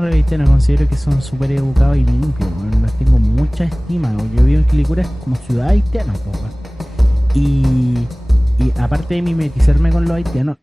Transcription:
0.12 pandeiro, surdo
0.27 pandeiro, shaker
0.46 pandeiro, shaker, surdo
0.63 pandeiro, shaker
0.77 pandeiro
0.92 pandeiro, shaker
1.11 pandeiro, shaker, surdo
1.28 pandeiro, shaker
1.42 pandeiro
1.57 pandeiro, shaker
1.76 pandeiro, shaker, surdo
1.93 pandeiro, shaker
2.07 pandeiro
2.23 pandeiro, shaker
2.41 pandeiro, shaker, surdo
2.58 pandeiro, shaker
2.72 pandeiro, surdo
2.88 pandeiro, shaker
3.07 pandeiro, shaker, surdo
3.24 pandeiro, shaker
3.38 pandeiro
3.53 pandeiro, shaker
3.72 pandeiro, shaker, surdo
3.89 pandeiro, shaker
4.04 pandeiro
4.19 pandeiro, shaker
4.38 pandeiro, shaker, surdo
4.55 pandeiro, shaker
4.69 pandeiro, shaker
4.84 pandeiro, shaker
5.04 pandeiro, shaker, surdo
5.21 pandeiro, shaker
5.35 pandeiro, shaker
5.50 pandeiro, shaker
5.68 pandeiro, shaker, surdo
5.86 pandeiro, shaker
6.00 pandeiro
6.15 pandeiro, shaker
6.34 pandeiro, shaker, surdo
6.51 pandeiro, shaker
6.65 pandeiro
6.80 pandeiro, shaker
6.99 pandeiro, shaker, surdo
7.16 pandeiro, shaker
7.30 pandeiro
7.45 pandeiro, shaker
7.64 pandeiro, shaker, surdo
7.81 pandeiro, shaker
7.96 pandeiro
8.11 pandeiro, shaker
8.29 pandeiro, shaker, surdo
8.47 pandeiro, shaker
8.61 pandeiro
8.76 pandeiro, shaker
8.95 pandeiro, shaker, surdo
9.12 pandeiro, shaker
9.26 pandeiro, shaker
9.41 pandeiro, shaker
9.60 pandeiro, shaker, surdo
9.77 pandeiro, shaker
9.91 pandeiro
10.06 pandeiro, shaker
10.25 pandeiro, shaker, surdo

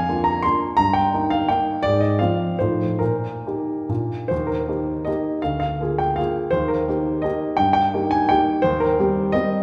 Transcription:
Already playing: F2 G#5
0.09 A#3 D4 F4
0.24 A#5
0.42 A#3 D4 F4 C6
0.77 G2 A#5
0.93 G5
1.14 A#3 D#4
1.30 F5
1.49 A#3 D#4 G5
1.83 G#2 D5
2.00 D#5
2.19 F3 C4 F4 F5
2.59 A2 F3 D#4 F4 C5
2.99 A#2 A#4
3.47 A#3 D#4 G4
3.89 A#2 A#3 D4 F4
4.28 D#2 C5
4.47 A#4
4.68 A#3 D#4 G4
5.05 A#3 D#4 G4 D#5
5.42 D2 F5
5.60 F5
5.81 A#3 F4 G#4
5.98 G5
6.16 A#3 F4 G#4 F5
6.51 D#2 C5
6.68 A#4
6.88 A#3 D#4 G4
7.22 A#3 D#4 G4 D#5
7.57 G2 G5
7.73 G5
7.94 A#3 D#4 G4
8.11 G#5
8.29 A#3 D#4 G4 G5
8.62 D#2 C5
8.80 A#4
8.99 G3 C4 G4
9.32 G3 C4 G4 D#5

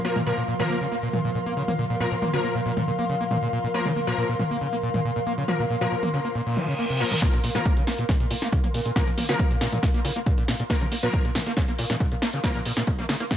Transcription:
Already playing: A#2 F3 A#4 F5 C6
0.05 F3 A#3 A#4
0.16 A#2, mid tom
0.26 A#2 F3 A#3 A#4
0.38 A#2
0.48 A#2
0.59 A#2 F3 A#3 A#4, mid tom
0.70 A#3
0.81 C#3
0.92 A#3
1.03 A#2
1.13 A#2, mid tom
1.25 A#2
1.35 A#2
1.46 A#3
1.57 C#3
1.68 A#3, mid tom
1.79 A#2
1.90 A#2
2.00 A#2 F3 A#3 A#4
2.12 A#2
2.22 A#3, mid tom
2.33 C#3 F3 A#3 A#4
2.44 A#3
2.55 A#2
2.66 A#2
2.77 A#2, mid tom
2.88 A#2
2.99 A#3
3.09 C#3
3.21 A#3
3.31 A#2, mid tom
3.42 A#2
3.53 A#2
3.64 A#2
3.74 F3 A#3 A#4
3.86 C#3, mid tom
3.96 A#3
4.07 A#2 F3 A#3 A#4
4.18 A#2
4.29 A#2
4.40 A#2, mid tom
4.51 A#3
4.61 C#3
4.73 A#3
4.83 A#2
4.94 A#2, mid tom
5.05 A#2
5.16 A#2
5.27 A#3
5.38 C#3
5.48 F3 A#3 A#4, mid tom
5.60 A#2
5.70 A#2
5.81 A#2 F3 A#3 A#4
5.92 A#2
6.03 A#3, mid tom
6.13 C#3
6.25 A#3
6.35 A#2, reverse cymbal
6.47 A#2
6.57 F3, mid tom
6.68 C#3
6.79 A#3
6.90 C3
7.00 G#2 F3 A#3 A#4
7.12 A#2, mid tom
7.22 A#2 F3 A#3 A#4, kick, snare, closed hi-hat
7.33 A#1 A#2, closed hi-hat
7.44 A#1 A#2, open hi-hat
7.55 A#1 A#2 F3 A#3 A#4, snare, mid tom
7.65 A#3, kick, closed hi-hat
7.77 A#1 C#3, closed hi-hat
7.87 A#1 A#3, snare, open hi-hat
7.98 C2 A#2, closed hi-hat
8.09 A#2, kick, snare, closed hi-hat, mid tom
8.20 A#1 A#2, closed hi-hat
8.31 A#2, open hi-hat
8.42 C2 A#3, snare
8.52 C#3, kick, closed hi-hat
8.64 A#1 A#3, closed hi-hat, mid tom
8.74 A#1 A#2, open hi-hat
8.85 A#1 A#2, closed hi-hat
8.96 A#2 F3 A#3 A#4, kick, snare, closed hi-hat
9.07 A#1 A#2, closed hi-hat
9.18 A#1 A#3, open hi-hat, mid tom
9.29 A#1 C#3 F3 A#3 A#4, snare, closed hi-hat
9.39 A#3, kick, closed hi-hat
9.51 A#1 A#2, closed hi-hat
9.61 A#1 A#2, snare, open hi-hat
9.72 C2 A#2, closed hi-hat, mid tom
9.83 A#2, kick, snare, closed hi-hat
9.94 A#1 A#3, closed hi-hat
10.05 A#2 C#3, open hi-hat
10.16 C2 A#3, closed hi-hat
10.26 A#2, kick, closed hi-hat, mid tom
10.38 A#1 A#2, closed hi-hat
10.48 A#1 A#2, snare, open hi-hat
10.59 A#1 A#2, closed hi-hat
10.70 F3 A#3 A#4, kick, snare, closed hi-hat
10.81 A#1 C#3, closed hi-hat, mid tom
10.92 A#1 A#3, open hi-hat
11.03 A#1 A#2 F3 A#3 A#4, closed hi-hat
11.13 A#2, kick, closed hi-hat
11.25 A#1 A#2, closed hi-hat
11.35 A#1 A#2, snare, open hi-hat, mid tom
11.46 C2 A#3, closed hi-hat
11.57 C#3, kick, snare, closed hi-hat
11.68 A#1 A#3, closed hi-hat
11.79 A#2, open hi-hat
11.90 C2 A#2, snare, mid tom
12.00 A#2, kick, closed hi-hat
12.12 A#1 A#2, closed hi-hat
12.22 A#1 A#3, snare, open hi-hat
12.33 A#1 C#3, closed hi-hat
12.44 F3 A#3 A#4, kick, snare, closed hi-hat, mid tom
12.55 A#1 A#2, closed hi-hat
12.65 A#1 A#2, open hi-hat
12.77 A#1 A#2, snare
12.87 A#2, kick, closed hi-hat
12.99 A#1 A#3, closed hi-hat, mid tom
13.09 A#1 C#3, snare, open hi-hat
13.20 C2 A#3, closed hi-hat
13.31 A#2, kick, snare, closed hi-hat

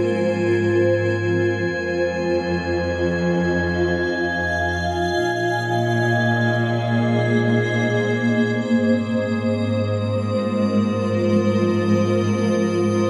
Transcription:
Already playing: G#2 G#3 F4 A#4 C5 G#5
1.74 F2
1.91 D#5
3.07 F5
3.32 G#5
5.21 A#2 A#3
5.77 G#4
6.63 C5
8.70 G#2 G#3 D#6
9.17 A#4
9.38 F4

